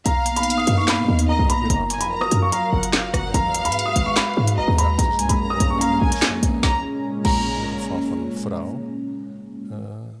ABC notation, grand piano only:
X:1
M:4/4
L:1/16
Q:1/4=146
K:Bbphr
V:1 name="Grand piano"
^a3 =b2 ^d'2 _d' b4 a2 b2 | b3 c'2 e'2 d' b8 | b3 c'2 e'2 d' c'4 b2 c'2 | b3 c'2 e'2 d' b8 |
b2 z4 b6 z4 | z16 |]